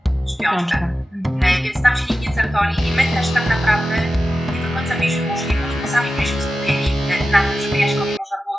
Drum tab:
SD |------------o---|----------------|----------------|
T2 |--o---------o-o-|--o-------o-----|--o-------o-----|
FT |o---o--o--o--o--|o---o--o--o--o--|o---o--o--o--o--|
BD |o-------o-------|o-------o-------|o-------o-------|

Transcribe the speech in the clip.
w śpiączkę. Mhm. Więc tam się nikt nie certoli i my też tak naprawdę nie do końca mieliśmy możliwość, bo sami byliśmy skupieni na tym, żeby Jaśkowi można było